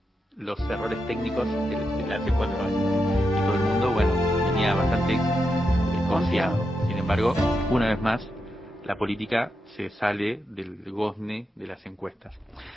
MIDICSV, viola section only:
0, 0, Header, 1, 2, 480
1, 0, Start_track
1, 0, Tempo, 566038
1, 505, Time_signature, 6, 3, 24, 8
1, 8471, End_track
2, 0, Start_track
2, 0, Title_t, "Viola section"
2, 0, Program_c, 0, 48
2, 502, Note_on_c, 0, 62, 51
2, 949, Note_off_c, 0, 62, 0
2, 982, Note_on_c, 0, 60, 48
2, 1221, Note_on_c, 0, 57, 60
2, 1223, Note_off_c, 0, 60, 0
2, 1689, Note_off_c, 0, 57, 0
2, 1699, Note_on_c, 0, 57, 55
2, 1937, Note_off_c, 0, 57, 0
2, 1948, Note_on_c, 0, 55, 59
2, 2182, Note_on_c, 0, 58, 64
2, 2186, Note_off_c, 0, 55, 0
2, 2661, Note_on_c, 0, 62, 85
2, 2663, Note_off_c, 0, 58, 0
2, 3373, Note_on_c, 0, 65, 83
2, 3383, Note_off_c, 0, 62, 0
2, 3849, Note_off_c, 0, 65, 0
2, 3856, Note_on_c, 0, 64, 76
2, 4100, Note_off_c, 0, 64, 0
2, 4102, Note_on_c, 0, 60, 84
2, 4810, Note_on_c, 0, 57, 56
2, 4823, Note_off_c, 0, 60, 0
2, 5993, Note_off_c, 0, 57, 0
2, 6261, Note_on_c, 0, 62, 78
2, 6530, Note_off_c, 0, 62, 0
2, 8471, End_track
0, 0, End_of_file